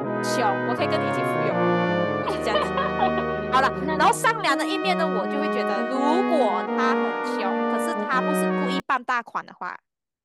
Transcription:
<<
  \new Staff \with { instrumentName = "Trumpet" } { \time 3/4 \key ees \minor \tempo 4 = 82 ces''4 des''4 d''4 | ees''2~ ees''8 r8 | ees''4 ees''4 aes'4 | bes'4 d''4 ees''8 des''8 | }
  \new Staff \with { instrumentName = "Flugelhorn" } { \time 3/4 \key ees \minor ees'4 f'4 d'8 r8 | ges'2~ ges'8 r8 | ges'2. | d'2 ees'4 | }
  \new Staff \with { instrumentName = "Euphonium" } { \clef bass \time 3/4 \key ees \minor aes8 ces8 des8. ees16 f8. d16 | ees8 ges8 bes8 aes8 ges8 ees8 | ees'8 ges8 aes8. bes16 ces'8. aes16 | bes8. ces'16 bes8. aes16 ges4 | }
  \new Staff \with { instrumentName = "Bass trombone" } { \clef bass \time 3/4 \key ees \minor ces4 aes,8 ces8 bes,8 aes,8 | ees,2~ ees,8 r8 | r2. | r2. | }
>>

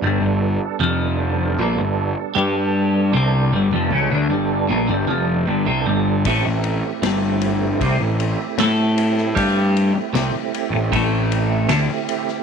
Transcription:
<<
  \new Staff \with { instrumentName = "Tonewheel organ" } { \time 4/4 \key g \mixolydian \tempo 4 = 77 <g b d' a'>1~ | <g b d' a'>1 | <a c' e' g'>1~ | <a c' e' g'>1 | }
  \new Staff \with { instrumentName = "Clean electric guitar" } { \clef bass \time 4/4 \key g \mixolydian g,16 g,8 r16 f,4 bes,16 g,8 r16 g4 | c8 g,16 f,16 cis16 d16 g,8 bes,16 g,16 f,8 g,16 c16 g,8 | a,16 a,8 r16 g,4 c16 a,8 r16 a4 | g8. r16 c16 r8 a,16 a,4 d16 r8. | }
  \new Staff \with { instrumentName = "Picked electric bass" } { \clef bass \time 4/4 \key g \mixolydian g,,16 g,,8 r16 f,,4 bes,,16 g,,8 r16 g,4 | c,8 g,,16 f,,16 cis,16 d,16 g,,8 bes,,16 g,,16 f,,8 g,,16 c,16 g,,8 | a,,16 a,,8 r16 g,,4 c,16 a,,8 r16 a,4 | g,8. r16 c,16 r8 a,,16 a,,4 d,16 r8. | }
  \new DrumStaff \with { instrumentName = "Drums" } \drummode { \time 4/4 r4 r4 r4 r4 | r4 r4 r4 r4 | <bd cymr>8 cymr8 <cymr sn>8 cymr8 <bd cymr>8 cymr8 <cymr sn>8 cymr16 sn16 | <bd cymr>8 cymr8 <cymr sn>8 cymr8 <bd cymr>8 cymr8 <cymr sn>8 cymr16 sn16 | }
>>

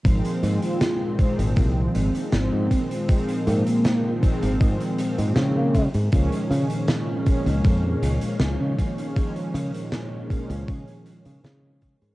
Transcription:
<<
  \new Staff \with { instrumentName = "String machine" } { \time 4/4 \key aes \major \tempo 4 = 79 r1 | r1 | <bes ees' des'' f''>1~ | <bes ees' des'' f''>1 | }
  \new Staff \with { instrumentName = "Soft synth lead" } { \time 4/4 \key aes \major r8. f'8 r4. r16 c'8 r8 | r8 bes16 bes8 r2 bes16 r8 | r1 | r1 | }
  \new Staff \with { instrumentName = "Analog polysynth" } { \clef bass \time 4/4 \key aes \major <bes, ees f aes c'>4. <bes, ees f aes c'>2~ <bes, ees f aes c'>8 | <bes, ees f aes c'>4. <bes, ees f aes c'>2 r8 | <bes, ees f aes des'>4. <bes, ees f aes des'>2~ <bes, ees f aes des'>8 | <bes, ees f aes des'>4. <bes, ees f aes des'>2~ <bes, ees f aes des'>8 | }
  \new Staff \with { instrumentName = "Fingered electric bass" } { \clef bass \time 4/4 \key aes \major aes,,16 r16 aes,16 r4 aes,,16 c,8 aes,,16 r16 aes,,16 aes,16 r8 | r8 aes,16 r4 aes,,16 aes,16 r8 aes,16 des8. aes,16 | des,16 r16 des16 r4 des,16 f,8 des,16 r16 des,16 des16 r8 | r8 des16 r4 des,16 des16 r8 des16 des8. aes,16 | }
  \new DrumStaff \with { instrumentName = "Drums" } \drummode { \time 4/4 <hh bd>16 hh16 hh16 hh16 <hh sn>8 <hh bd>16 hh16 <hh bd>8 hh16 hh16 <hh sn>8 <hh bd>16 hh16 | <hh bd>16 hh16 hh16 hh16 <hh sn>8 <hh bd>16 hh16 <hh bd>16 hh16 hh16 hh16 <hh sn>8 <hh bd>16 hh16 | <hh bd>16 hh16 hh16 hh16 <hh sn>8 <hh bd>16 hh16 <hh bd>8 hh16 hh16 <hh sn>8 <hh bd>16 hh16 | <hh bd>16 hh16 hh16 hh16 <hh sn>8 <hh bd>16 hh16 <hh bd>16 hh16 hh16 hh16 <hh sn>8 <hh bd>16 hh16 | }
>>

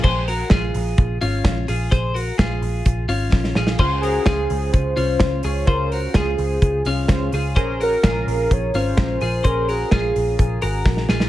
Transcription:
<<
  \new Staff \with { instrumentName = "Soft synth lead" } { \time 4/4 \key bes \minor \tempo 4 = 128 r1 | r1 | r8 aes'4. c''4. des''8 | bes'4 aes'8 aes'8 aes'4. r8 |
r8 bes'4. des''8 c''4. | bes'8 aes'4. aes'4. r8 | }
  \new Staff \with { instrumentName = "Clean electric guitar" } { \time 4/4 \key bes \minor <aes' c''>8 <ges' bes'>8 <f' aes'>4. <des' f'>4 <f' aes'>8 | <aes' c''>8 <ges' bes'>8 <f' aes'>4. <des' f'>4 <f' aes'>8 | <aes' c''>8 <ges' bes'>8 <f' aes'>4. <des' f'>4 <f' aes'>8 | <aes' c''>8 <ges' bes'>8 <f' aes'>4. <des' f'>4 <f' aes'>8 |
<aes' c''>8 <ges' bes'>8 <f' aes'>4. <des' f'>4 <f' aes'>8 | <aes' c''>8 <ges' bes'>8 <f' aes'>4. <ges' bes'>4 <f' aes'>8 | }
  \new Staff \with { instrumentName = "Synth keys" } { \time 4/4 \key bes \minor r1 | r1 | <des' f' c''>1 | <des' f' c''>2. <des' f' c''>4 |
<des' aes' bes'>1 | <des' aes' bes'>1 | }
  \new Staff \with { instrumentName = "Picked electric bass" } { \clef bass \time 4/4 \key bes \minor bes,,4 bes,,8 bes,,8 bes,,8 aes,,8 bes,,8 bes,,8 | bes,,4 bes,,8 bes,,8 bes,,8 aes,,8 bes,,8 bes,,8 | des,4 des,8 des,8 des,8 c,8 des,8 des,8 | des,4 des,8 des,8 des,8 c,8 des,8 des,8 |
bes,,4 bes,,8 bes,,8 bes,,8 aes,,8 bes,,8 bes,,8 | bes,,4 bes,,8 bes,,8 bes,,8 aes,,8 bes,,8 bes,,8 | }
  \new DrumStaff \with { instrumentName = "Drums" } \drummode { \time 4/4 <cymc bd>8 hho8 <hh bd sn>8 hho8 <hh bd>8 hho8 <hh bd sn>8 hho8 | <hh bd>8 hho8 <hh bd sn>8 hho8 <hh bd>8 hho8 <bd sn>16 sn16 sn16 sn16 | <cymc bd>8 hho8 <hh bd sn>8 hho8 <hh bd>8 hho8 <hh bd sn>8 hho8 | <hh bd>8 hho8 <hh bd sn>8 hho8 <hh bd>8 hho8 <hh bd sn>8 hho8 |
<hh bd>8 hho8 <hh bd sn>8 hho8 <hh bd>8 hho8 <hh bd sn>8 hho8 | <hh bd>8 hho8 <hh bd sn>8 hho8 <hh bd>8 hho8 <bd sn>16 sn16 sn16 sn16 | }
>>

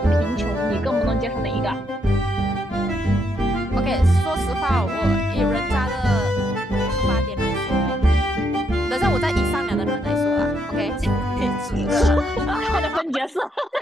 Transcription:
<<
  \new Staff \with { instrumentName = "Bandoneon" } { \time 3/4 \key a \minor \tempo 4 = 181 << { d'8 e'8 e'8 d'8 e'8 d'8 | c'2 c''8 c''8 | \key g \mixolydian g''4. g''8 f''8 e''8~ | e''4 g''8 f''8 c''8 c''8 |
g''4. g''8 f''8 e''8~ | e''4 d''8 f''8 a''8 b''8 | b''4. a''8 b''32 a''32 b''16 c'''8~ | c'''8 r8 a''8 g''8 c''8 c''8 |
g''4 r8 g''8 f''4~ | f''2 r8 c''8 | d''4. e''8 d''8 c''8 | b'2 r8 d''8 |
d''8 fis''8 fis''8 a''4~ a''16 fis''16 | } \\ { d8 e8 e8 d8 e8 d8 | c2 c'8 c'8 | g'4. g'8 f'8 e'8~ | e'4 g'8 f'8 c'8 c'8 |
g'4. g'8 f'8 e'8~ | e'4 d'8 f'8 a'8 b'8 | b'4. a'8 b'16 b'16 c''8~ | c''8 r8 a'8 g'8 c'8 c'8 |
g'4 r8 g'8 f'4~ | f'2 r8 c'8 | d'4. e'8 d'8 c'8 | b2 r8 d'8 |
d'8 fis'8 fis'8 a'4~ a'16 r16 | } >> }
  \new Staff \with { instrumentName = "Violin" } { \time 3/4 \key a \minor d''8 e''8 e''8 d''8 e''8 d''8 | c''2 c'8 c'8 | \key g \mixolydian g'4. g'8 f'8 e'8~ | e'4 g'8 f'8 c'8 c'8 |
g'4. g'8 f'8 e'8~ | e'4 d'8 f'8 a'8 b'8 | b'4. a'8 b'32 a'32 b'16 c''8~ | c''8 r8 a'8 g'8 c'8 c'8 |
g'4 r8 g'8 f'4~ | f'2 r8 c'8 | d'4. e'8 d'8 c'8 | b2 r8 d'8 |
d'8 fis'8 fis'8 a'4~ a'16 r16 | }
  \new Staff \with { instrumentName = "Nylon-string guitar" } { \time 3/4 \key a \minor <b, e gis b e'>16 r8. <b, e gis b e'>8 r8 <b, e gis b e'>8 r8 | <e a c'>8 r8 <e a c'>8 <e a c'>8 r4 | \key g \mixolydian <b, d g b g'>16 r8. <b, d g b g'>8 r8 <b, d g b g'>8 r8 | <c g bes e' g'>16 r8. <c g bes e' g'>8 r8 <c g bes e' g'>8 r8 |
<c f a c' f'>16 r8. <c f a c' f'>8 r8 <c f a c' f'>8 r8 | <g c' e'>16 r8. <b, d g b g'>8 r8 <b, d g b g'>8 r8 | <b, d g b g'>16 r8. <b, d g b g'>8 r8 <b, d g b g'>8 r8 | <c e g c' e'>16 r8. <c e g c' e'>8 r8 <c e g c' e'>8 r8 |
<d a d' f'>16 r8. <d a d' f'>8 r8 <d a d' f'>8 r8 | <b, d g b g'>16 r8. <b, d g b g'>8 r8 <b, d gis b e'>8 r8 | <e a c' e'>16 r8. <e a c' e'>8 r8 <e a c' e'>8 r8 | <b, d g b g'>16 r8. <b, d g b g'>8 r8 <b, d g b g'>8 r8 |
<d a d' fis'>8 r8 <d a d' fis'>8 r8 <d a d' fis'>8 r8 | }
  \new Staff \with { instrumentName = "Upright bass" } { \clef bass \time 3/4 \key a \minor e,16. r8 r32 b,,16. r8 r32 e,16. r8 r32 | a,,16. r8 r32 a,,16. r32 a,,16. r4 r32 | \key g \mixolydian g,,16. r8 r32 d,16. r8 r32 g,,16. r16 e,,32 f,,32 fis,,32 | g,,16. r8 r32 g,,16. r8 r32 g,,16. r16 d,32 ees,32 e,32 |
f,16. r8 r32 c,16. r8 r32 f,16. r8 r32 | g,,16. r8 r32 g,,16. r8 r32 d,16. r16 e,,32 f,,32 fis,,32 | g,,16. r8 r32 d,16. r8 r32 g,,16. r16 a,,32 bes,,32 b,,32 | c,16. r8 r32 g,,16. r8 r32 c,16. r8 r32 |
d,16. r8 r32 a,,16. r8 r32 d,16. r8 r32 | g,,16. r8 r32 d,16. r8 r32 e,16. r8 r32 | a,,16. r8 r32 e,,16. r8 r32 a,,16. r16 e,,32 f,,32 fis,,32 | g,,16. r8 r32 d,16. r8 r32 g,,16. r8 r32 |
d,16. r8 r32 a,,16. r8 r32 d,16. r8 r32 | }
>>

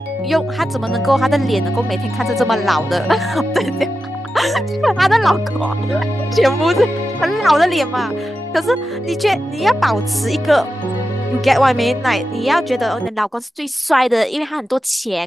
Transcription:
<<
  \new Staff \with { instrumentName = "Vibraphone" } { \time 4/4 \key gis \dorian \tempo 4 = 110 cis''16 r16 dis''16 r16 ais''16 r16 eis''16 r16 cis''16 r8 eis''16 r16 fis''16 r16 ais''16 | cis''16 r16 dis''16 r16 ais''16 r16 eis''16 r16 cis''16 r8 eis''16 r16 fis''16 r16 ais''16 | b'16 r16 cis''16 r16 gis''16 r16 dis''16 r16 b'16 gis''16 r16 dis''16 r16 eis''16 r16 gis''16 | b'16 r16 cis''16 r16 gis''16 r16 dis''16 r16 b'16 gis''16 r16 dis''16 r16 eis''16 r16 gis''16 |
b'16 r16 cis''16 r16 gis''16 r16 dis''16 r16 b'16 gis''16 r16 dis''16 r16 fis''16 r16 gis''16 | b'16 r16 cis''16 r16 gis''16 r16 dis''16 r16 b'16 gis''16 r16 dis''16 r16 fis''16 r16 gis''16 | }
  \new Staff \with { instrumentName = "Marimba" } { \time 4/4 \key gis \dorian r16 cis''16 fis'16 r8. cis''16 r16 dis'16 r16 cis'16 fis'16 r4 | r16 cis''16 fis'16 r8. cis''16 r16 dis'16 r16 cis'16 fis'16 r4 | r16 cis''16 gis'16 r8. cis''16 r16 dis'16 r16 cis'16 gis'16 r8. eis'16 | r16 cis''16 gis'16 r8. cis''16 r16 dis'16 r16 cis'16 gis'16 r8. eis'16 |
r16 cis''16 gis'16 r16 cis'16 r16 cis''16 r16 dis'16 r16 cis'16 gis'16 r8. fis'16 | r16 cis''16 gis'16 r16 cis'16 r16 cis''16 r16 dis'16 r16 cis'16 gis'16 r8. fis'16 | }
  \new Staff \with { instrumentName = "String section" } { \time 4/4 \key gis \dorian <cis' fis'>1~ | <cis' fis'>2.~ <cis' fis'>8. r16 | <cis' eis'>1~ | <cis' eis'>2.~ <cis' eis'>8. r16 |
<b fis'>1~ | <b fis'>2.~ <b fis'>8. r16 | }
  \new Staff \with { instrumentName = "Grand piano" } { \clef bass \time 4/4 \key gis \dorian r16 fis16 r8 cis16 r16 fis16 r8. fis16 r4 r16 | r16 fis16 r8 cis16 r16 fis16 r8. fis16 r4 r16 | r16 gis16 r8 cis16 r16 gis16 r8. gis16 r4 r16 | r16 gis16 r8 cis16 r16 gis16 r8. gis16 r4 r16 |
r16 gis16 r8 cis16 r16 gis16 r8. gis16 r4 fis16 | r16 gis16 r8 cis16 r16 gis16 r8. gis16 r4 fis16 | }
  \new Staff \with { instrumentName = "Double bass section" } { \clef bass \time 4/4 \key gis \dorian gis,1~ | gis,1 | gis,1~ | gis,1 |
gis,1~ | gis,1 | }
>>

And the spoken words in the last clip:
用，她怎么能够她的脸能够每天看着这么老的？对，这样，他的老公全部是很老的脸嘛。可是你觉你要保持一个，you get what I mean？来，你要觉得哦，你的老公是最帅的，因为他很多钱。